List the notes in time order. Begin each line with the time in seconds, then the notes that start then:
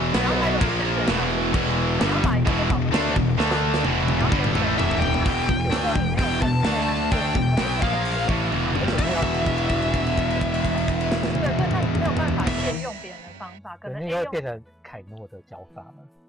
Already playing: E1 E2 B2 E3
0.13 B1 B2 F#3 B3, snare, crash
0.60 A#1 A#2 F3 A#3, kick, crash
1.06 E1 E2 B2 E3, snare, crash
1.52 E1 E2 B2 E3, kick, crash
1.99 G1 G2 D3 G3, snare, crash
2.22 E1 E2 B2, kick
2.45 E1 E2 B2 E3, kick, crash
2.67 E1 E2 B2, kick
2.91 D2 D3 A3 D4, snare, crash
3.15 E1 E2 B2, kick
3.38 D2 D3 A3 D4, snare
3.51 snare
3.74 snare
3.83 E1 E2 B2 E3, high tom
4.08 high tom
4.21 mid tom
4.28 G2 D3 G3, kick
4.33 G1
4.44 mid tom
4.52 A1 A2 E3 A3, mid tom
4.76 E1 E2 B2 E3 E5, mid tom
4.91 floor tom
4.99 G5, floor tom
5.14 floor tom
5.23 E1 E2 B2 E3, kick, open hi-hat
5.46 E1 E2 B2, kick
5.70 D2 D3 A3 D4, snare, open hi-hat
5.94 E1 E2 B2, kick
6.17 E1 E2 B2 E3 G5, kick, open hi-hat
6.40 E1 E2 B2 A5, kick
6.63 D2 D3 A3 D4, snare, open hi-hat
6.89 A5
7.10 D2 D3 A3 D4 G5, kick, open hi-hat
7.34 E1 E2 B2, kick
7.57 B1 B2 F#3 B3, snare, open hi-hat
7.79 A#1 A#2 F3 A#3 F5, kick
8.05 open hi-hat
8.27 A1 A2 E3 A3, kick
8.50 E1 E2 B2 E3, high tom
8.73 G1 G2 D3 G3, mid tom
8.88 snare
8.96 E1 E2 B2 E3 E5, kick, crash
9.22 kick, crash
9.34 crash
9.46 kick, crash
9.58 crash
9.69 kick, crash
9.82 crash
9.94 kick, crash
10.07 crash
10.18 kick, crash
10.30 crash
10.41 kick, crash
10.54 crash
10.65 kick, crash
10.78 crash
10.88 kick, crash
11.01 crash
11.12 snare
11.23 snare
11.35 high tom
11.46 high tom
11.59 high tom
11.71 mid tom
11.83 mid tom
11.95 mid tom
12.06 mid tom
12.17 mid tom
12.28 floor tom
12.40 E2, floor tom
12.46 E1 B2 E3 E5, kick, snare, crash